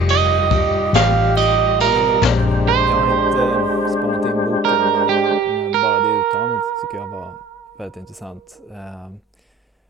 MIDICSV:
0, 0, Header, 1, 6, 480
1, 0, Start_track
1, 0, Tempo, 854701
1, 1252, Time_signature, 12, 3, 24, 8
1, 1253, Tempo, 875912
1, 5417, End_track
2, 0, Start_track
2, 0, Title_t, "Clean electric guitar"
2, 0, Program_c, 0, 27
2, 59, Note_on_c, 0, 75, 91
2, 514, Note_off_c, 0, 75, 0
2, 536, Note_on_c, 0, 77, 84
2, 763, Note_off_c, 0, 77, 0
2, 771, Note_on_c, 0, 75, 93
2, 1003, Note_off_c, 0, 75, 0
2, 1018, Note_on_c, 0, 70, 102
2, 1250, Note_off_c, 0, 70, 0
2, 1501, Note_on_c, 0, 72, 101
2, 2556, Note_off_c, 0, 72, 0
2, 2578, Note_on_c, 0, 70, 86
2, 2809, Note_off_c, 0, 70, 0
2, 2819, Note_on_c, 0, 67, 87
2, 3166, Note_off_c, 0, 67, 0
2, 3178, Note_on_c, 0, 70, 98
2, 4893, Note_off_c, 0, 70, 0
2, 5417, End_track
3, 0, Start_track
3, 0, Title_t, "Tonewheel organ"
3, 0, Program_c, 1, 16
3, 0, Note_on_c, 1, 55, 70
3, 0, Note_on_c, 1, 65, 71
3, 0, Note_on_c, 1, 67, 73
3, 0, Note_on_c, 1, 75, 71
3, 1243, Note_off_c, 1, 65, 0
3, 1243, Note_off_c, 1, 67, 0
3, 1243, Note_off_c, 1, 75, 0
3, 1245, Note_off_c, 1, 55, 0
3, 1257, Note_on_c, 1, 72, 68
3, 1258, Note_on_c, 1, 67, 64
3, 1259, Note_on_c, 1, 62, 70
3, 1260, Note_on_c, 1, 56, 64
3, 2977, Note_off_c, 1, 72, 0
3, 2978, Note_off_c, 1, 67, 0
3, 2980, Note_off_c, 1, 62, 0
3, 2981, Note_off_c, 1, 56, 0
3, 5417, End_track
4, 0, Start_track
4, 0, Title_t, "Horn section"
4, 0, Program_c, 2, 61
4, 0, Note_on_c, 2, 55, 78
4, 0, Note_on_c, 2, 63, 77
4, 0, Note_on_c, 2, 67, 88
4, 1165, Note_off_c, 2, 55, 0
4, 1165, Note_off_c, 2, 63, 0
4, 1165, Note_off_c, 2, 67, 0
4, 1260, Note_on_c, 2, 62, 68
4, 1261, Note_on_c, 2, 60, 67
4, 1264, Note_on_c, 2, 56, 80
4, 1268, Note_on_c, 2, 67, 85
4, 2976, Note_off_c, 2, 62, 0
4, 2977, Note_off_c, 2, 60, 0
4, 2980, Note_off_c, 2, 56, 0
4, 2984, Note_off_c, 2, 67, 0
4, 5417, End_track
5, 0, Start_track
5, 0, Title_t, "Fingered electric bass"
5, 0, Program_c, 3, 33
5, 0, Note_on_c, 3, 29, 90
5, 503, Note_off_c, 3, 29, 0
5, 522, Note_on_c, 3, 33, 93
5, 1229, Note_off_c, 3, 33, 0
5, 1247, Note_on_c, 3, 34, 92
5, 2963, Note_off_c, 3, 34, 0
5, 5417, End_track
6, 0, Start_track
6, 0, Title_t, "Drums"
6, 49, Note_on_c, 9, 51, 60
6, 105, Note_off_c, 9, 51, 0
6, 287, Note_on_c, 9, 36, 78
6, 289, Note_on_c, 9, 51, 55
6, 343, Note_off_c, 9, 36, 0
6, 345, Note_off_c, 9, 51, 0
6, 528, Note_on_c, 9, 51, 77
6, 537, Note_on_c, 9, 38, 110
6, 584, Note_off_c, 9, 51, 0
6, 593, Note_off_c, 9, 38, 0
6, 769, Note_on_c, 9, 51, 61
6, 825, Note_off_c, 9, 51, 0
6, 1010, Note_on_c, 9, 51, 63
6, 1066, Note_off_c, 9, 51, 0
6, 1252, Note_on_c, 9, 43, 98
6, 1261, Note_on_c, 9, 38, 94
6, 1307, Note_off_c, 9, 43, 0
6, 1315, Note_off_c, 9, 38, 0
6, 5417, End_track
0, 0, End_of_file